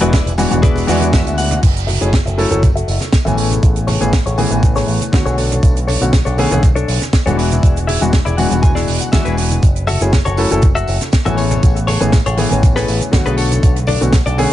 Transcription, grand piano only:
0.00 0.13 E3 medium
0.00 0.14 G#3 medium
0.00 0.14 B3 medium
0.00 0.14 D4 medium
0.00 0.14 F#4 loud
0.38 0.49 E3 medium
0.38 0.49 G#3 medium
0.38 0.49 B3 medium
0.38 0.49 D4 medium
0.38 0.49 F#4 loud
0.50 0.85 E3 medium
0.50 0.85 G#3 medium
0.50 0.86 B3 medium
0.50 0.86 D4 medium
0.50 0.86 F#4 medium
0.87 1.61 E3 loud
0.87 1.61 G#3 medium
0.87 1.62 B3 medium
0.87 1.62 D4 medium
0.87 1.62 F#4 loud
2.01 2.14 F#3 medium
2.01 2.14 A3 medium
2.01 2.14 C#4 medium
2.01 2.14 E4 medium
2.01 2.14 G#4 medium
2.37 2.48 F#3 medium
2.37 2.48 A3 medium
2.37 2.48 C#4 medium
2.37 2.48 E4 medium
2.37 2.48 A4 loud
2.51 2.64 F#3 medium
2.51 2.64 A3 medium
2.51 2.64 C#4 medium
2.51 2.64 E4 medium
2.51 2.64 A4 loud
3.25 3.97 E3 medium
3.25 3.98 A3 medium
3.25 3.98 B3 medium
3.25 3.98 C#4 medium
3.25 3.98 G#5 medium
4.00 4.13 E3 medium
4.00 4.14 A3 medium
4.00 4.14 B3 medium
4.00 4.14 C#4 medium
4.00 4.14 G#4 medium
4.38 4.49 E3 medium
4.38 4.49 A3 medium
4.38 4.49 B3 medium
4.38 4.49 C#4 medium
4.38 4.49 G#4 medium
4.51 5.10 E3 medium
4.51 5.10 A3 medium
4.51 5.10 B3 medium
4.51 5.11 C#4 medium
4.51 5.11 G#5 medium
5.12 5.98 D3 medium
5.12 5.98 A3 medium
5.12 5.98 B3 medium
5.12 5.99 F#4 medium
5.12 5.99 C#5 medium
6.01 6.14 D3 medium
6.01 6.14 A3 medium
6.01 6.14 B3 medium
6.01 6.14 C#4 medium
6.01 6.14 F#4 medium
6.38 6.48 D3 medium
6.38 6.48 A3 medium
6.38 6.48 B3 medium
6.38 6.48 C#4 medium
6.38 6.49 G#4 loud
6.51 6.64 D3 medium
6.51 6.64 A3 medium
6.51 6.64 B3 medium
6.51 6.64 C#4 medium
6.51 6.64 G#4 loud
7.26 7.98 E3 medium
7.26 7.98 G#3 medium
7.26 7.98 B3 medium
7.26 7.99 D4 medium
7.26 7.99 F#4 medium
8.01 8.14 E3 medium
8.01 8.14 G#3 medium
8.01 8.14 B3 medium
8.01 8.14 D4 medium
8.01 8.14 F#4 medium
8.38 8.49 E3 medium
8.38 8.49 G#3 medium
8.38 8.49 B3 medium
8.38 8.50 D4 medium
8.38 8.50 F#4 medium
8.51 9.10 E3 medium
8.51 9.10 G#3 medium
8.51 9.10 B3 medium
8.51 9.11 D4 medium
8.51 9.11 F#4 medium
9.13 9.61 E3 medium
9.13 9.62 G#3 medium
9.13 9.62 B3 medium
9.13 9.62 D4 medium
9.13 9.62 F#4 medium
10.01 10.14 F#3 medium
10.01 10.14 A3 medium
10.01 10.14 C#4 medium
10.01 10.14 E4 medium
10.01 10.14 G#4 medium
10.38 10.48 F#3 medium
10.38 10.48 A3 medium
10.38 10.48 C#4 medium
10.38 10.48 E4 medium
10.38 10.48 A4 loud
10.51 10.64 F#3 medium
10.51 10.64 A3 medium
10.51 10.64 C#4 medium
10.51 10.64 E4 medium
10.51 10.64 A4 loud
11.25 11.98 E3 medium
11.25 11.98 A3 medium
11.25 11.98 B3 medium
11.25 11.98 C#4 medium
11.25 11.99 G#5 medium
12.00 12.13 E3 medium
12.00 12.13 A3 medium
12.00 12.14 B3 medium
12.00 12.14 C#4 medium
12.00 12.14 G#4 medium
12.37 12.49 E3 medium
12.37 12.49 A3 medium
12.37 12.49 B3 medium
12.37 12.49 C#4 medium
12.37 12.49 G#4 medium
12.50 13.10 E3 medium
12.50 13.10 A3 medium
12.50 13.10 B3 medium
12.50 13.11 C#4 medium
12.50 13.11 G#5 medium
13.11 13.97 D3 medium
13.11 13.98 A3 medium
13.11 13.98 B3 medium
13.11 13.98 F#4 medium
13.11 13.98 C#5 medium
14.01 14.14 D3 medium
14.01 14.14 A3 medium
14.01 14.14 B3 medium
14.01 14.14 C#4 medium
14.01 14.14 F#4 medium
14.38 14.48 D3 medium
14.38 14.48 A3 medium
14.38 14.48 B3 medium
14.38 14.48 C#4 medium
14.38 14.48 G#4 loud

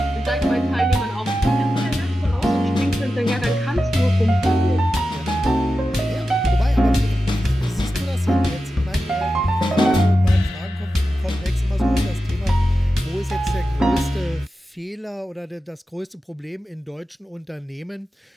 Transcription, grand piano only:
0.00 0.25 F5 medium
0.27 0.42 D5 medium
0.42 0.71 G#3 medium
0.42 0.72 C4 medium
0.42 0.72 C#4 medium
0.42 0.72 F4 medium
0.46 0.76 D#5 medium
0.79 0.93 F#5 medium
0.95 1.26 A#5 medium
1.27 1.43 G5 medium
1.44 2.19 G#3 medium
1.44 2.20 C4 medium
1.44 2.20 C#4 medium
1.44 2.20 F4 medium
1.44 2.41 G#5 medium
2.43 3.83 G#3 medium
2.43 3.83 A#3 medium
2.43 3.83 C#4 medium
2.43 3.83 F4 medium
3.46 3.76 C#5 medium
3.78 3.93 D#5 medium
3.96 4.27 E5 medium
4.28 4.44 F5 medium
4.43 4.73 A3 medium
4.43 4.73 C4 medium
4.43 4.73 D#4 medium
4.43 4.74 F#4 medium
4.43 4.77 F#5 medium
4.78 4.94 A5 medium
4.97 5.27 A#5 medium
5.28 5.44 G#5 medium
5.45 6.21 A3 medium
5.45 6.21 C4 medium
5.45 6.21 D#4 medium
5.45 6.21 F#4 medium
5.45 5.77 A5 medium
5.78 5.94 C5 medium
5.99 6.28 D#5 medium
6.30 6.45 F#5 loud
6.47 7.92 F5 medium
6.77 6.92 G#3 medium
6.77 6.92 C4 medium
6.77 6.93 C#4 medium
6.77 6.93 F4 medium
8.27 8.42 G#3 medium
8.27 8.43 C4 medium
8.27 8.43 C#4 medium
8.27 8.44 F4 medium
9.10 9.26 F5 medium
9.21 9.32 G#5 medium
9.35 9.44 C6 loud
9.48 9.62 A5 medium
9.61 9.77 C5 medium
9.71 9.83 D#5 loud
9.77 9.93 A3 medium
9.77 9.93 C4 medium
9.77 9.93 D#4 medium
9.77 9.94 F#4 medium
9.85 9.94 F#5 loud
9.98 11.43 F5 medium
11.79 11.94 G#3 medium
11.79 11.95 C4 medium
11.79 11.95 C#4 medium
11.79 11.95 F4 medium
12.49 13.27 A#5 medium
13.31 13.77 G#5 medium
13.80 13.95 G#3 medium
13.80 13.95 C4 medium
13.80 13.96 C#4 medium
13.80 13.96 F4 medium
13.80 14.27 A#5 loud

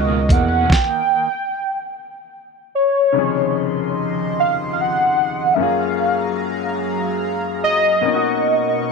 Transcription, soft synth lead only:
0.00 0.33 D#5 medium
0.32 0.74 F#5 loud
0.72 2.34 G5 loud
2.75 3.92 C#5 loud
4.40 4.54 F5 loud
4.73 4.82 F5 medium
4.81 5.56 F#5 loud
5.54 5.63 E5 medium
5.61 6.83 F5 loud
7.64 8.82 D#5 loud

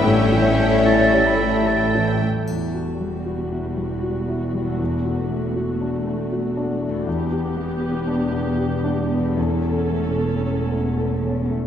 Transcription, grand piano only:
0.04 2.44 A2 medium
0.32 0.75 E3 soft
0.60 1.03 A3 soft
0.87 1.29 E4 soft
1.13 1.56 G4 soft
1.41 1.83 E4 soft
1.68 2.11 A3 soft
1.95 2.38 E3 soft
2.22 2.48 A3 soft
2.49 4.76 E2 soft
2.74 3.16 F#4 soft
3.01 3.42 G3 soft
3.26 3.67 F#4 soft
3.52 3.93 E4 soft
3.77 4.18 G3 soft
4.02 4.43 F#4 soft
4.28 4.69 E4 soft
4.54 4.80 G3 soft
4.80 7.03 E2 soft
5.05 5.46 F#4 soft
5.30 5.71 A3 soft
5.56 5.96 F#4 soft
5.81 6.22 D4 soft
6.07 6.47 A3 soft
6.32 6.72 F#4 soft
6.57 6.97 D4 soft
6.82 7.07 A3 soft
7.07 9.34 E2 soft
7.32 7.72 G4 soft
7.57 7.97 B3 soft
7.81 8.22 G4 soft
8.07 8.48 D4 soft
8.32 8.73 B3 soft
8.58 9.00 G4 soft
8.84 9.26 D4 soft
9.11 9.37 B3 soft
9.37 11.67 E2 soft
9.65 10.07 A4 soft
9.92 10.34 A3 soft
10.17 10.60 A4 soft
10.44 10.87 C#4 soft
10.71 11.13 A3 soft
10.97 11.40 A4 soft
11.25 11.66 C#4 soft
11.50 11.67 A3 soft

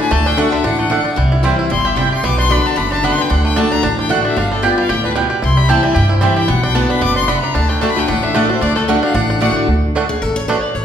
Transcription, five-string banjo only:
0.00 0.11 D4 medium
0.11 0.50 A3 medium
0.26 0.36 D4 medium
0.38 0.63 D4 medium
0.52 0.89 D3 medium
0.64 0.90 D4 medium
0.79 1.15 A3 medium
0.91 1.04 D4 medium
1.05 1.17 D4 medium
1.17 1.56 G3 medium
1.32 1.58 E4 medium
1.44 1.82 C4 medium
1.59 1.95 E4 medium
1.71 1.96 G3 medium
1.85 2.11 G4 medium
1.97 2.24 G3 medium
2.12 2.24 G4 medium
2.24 2.62 B3 medium
2.38 2.50 D4 medium
2.51 2.65 D4 medium
2.66 2.92 D4 medium
2.77 3.16 D3 medium
2.92 3.30 D4 medium
3.04 3.17 B3 medium
3.18 3.30 B3 medium
3.30 3.55 D4 medium
3.45 3.81 A3 medium
3.56 3.71 D4 medium
3.72 3.82 D4 medium
3.83 3.98 D4 medium
3.99 4.09 D4 medium
4.10 4.24 D4 medium
4.25 4.36 D4 medium
4.37 4.75 D4 medium
4.52 4.77 G3 medium
4.63 4.88 G4 medium
4.78 5.14 G3 medium
4.89 5.28 G4 medium
5.04 5.40 D4 medium
5.16 5.42 G3 medium
5.30 5.42 G4 medium
5.42 5.81 E4 medium
5.57 5.82 G3 medium
5.69 5.93 G4 medium
5.83 6.20 G3 medium
5.94 6.34 G4 medium
6.09 6.46 E4 medium
6.21 6.48 G3 medium
6.36 6.49 G4 medium
6.48 6.74 B3 medium
6.63 6.90 D4 medium
6.75 7.01 B3 medium
6.90 7.16 D4 medium
7.02 7.27 B3 medium
7.16 7.43 D4 medium
7.28 7.55 B3 medium
7.43 7.54 D4 medium
7.55 7.81 D4 medium
7.69 7.96 A3 medium
7.81 8.08 D4 medium
7.96 8.34 A3 medium
8.08 8.22 D4 medium
8.23 8.49 D4 medium
8.35 8.76 A3 medium
8.49 8.61 D4 medium
8.61 8.87 D4 medium
8.76 9.12 A3 medium
8.88 9.02 D4 medium
9.03 9.14 D4 medium
9.15 9.29 D4 medium
9.30 9.40 D4 medium
9.42 9.55 D4 medium
9.56 9.68 D4 medium
9.96 10.02 A3 medium
9.96 10.02 D4 medium
10.49 10.55 A3 medium
10.49 10.55 D4 medium

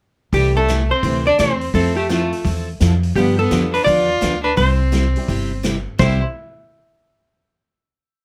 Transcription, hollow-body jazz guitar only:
0.34 0.57 G4 medium
0.57 0.91 A4 medium
0.91 1.26 C5 medium
1.27 1.39 D5 medium
1.40 1.72 C5 loud
1.75 1.96 A4 medium
1.97 2.09 G4 medium
2.09 2.45 F4 medium
3.16 3.38 G4 medium
3.39 3.72 A4 medium
3.74 3.84 B4 medium
3.84 4.40 D5 loud
4.44 4.57 B4 medium
4.57 5.60 C5 medium
5.99 6.21 C5 medium

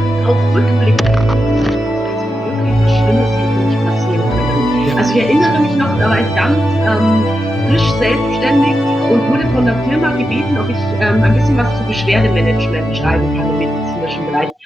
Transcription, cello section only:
0.00 0.99 G#2 medium
1.01 2.64 A2 medium
2.67 4.28 A2 medium
4.31 5.15 B2 medium
5.15 5.97 A2 medium
5.98 7.72 G2 medium
7.72 8.60 A2 medium
8.60 9.43 C#3 medium
9.44 10.28 B2 soft
10.29 11.19 G2 soft
11.19 12.09 A2 soft
12.10 13.01 A2 soft
13.03 14.50 D3 soft

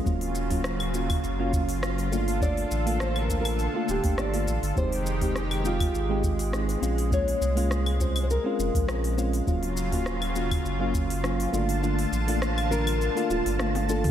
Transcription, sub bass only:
0.06 1.18 D#1 loud
1.24 2.14 F#1 medium
2.12 2.65 G1 medium
2.71 3.68 A1 medium
3.89 4.00 D1 loud
4.04 4.47 G1 medium
4.47 4.58 A1 medium
4.62 4.72 G1 medium
4.76 5.88 F1 loud
5.93 6.76 G#1 medium
6.82 7.35 A#1 medium
7.41 8.38 C2 medium
8.59 8.70 F1 loud
8.74 9.41 A#1 medium
9.47 10.59 D#1 medium
10.65 11.47 F#1 medium
11.53 12.06 G1 loud
12.12 13.09 A1 medium
13.30 13.41 D1 loud
13.46 14.06 G1 medium
14.04 14.11 G2 medium

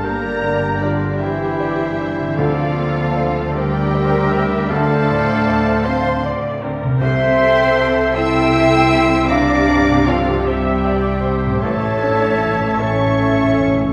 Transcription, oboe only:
0.04 0.84 G5 medium
0.82 1.21 A#4 medium
1.22 2.39 C5 medium
2.38 3.27 D5 medium
3.54 4.71 E5 medium
4.70 5.87 F5 loud
5.85 6.24 A5 medium
6.99 8.16 G5 loud
8.15 9.29 C6 loud
9.29 10.09 A#5 loud
10.07 10.47 D5 medium
10.46 11.62 E5 medium
11.62 12.83 E5 loud
12.81 13.73 A5 medium

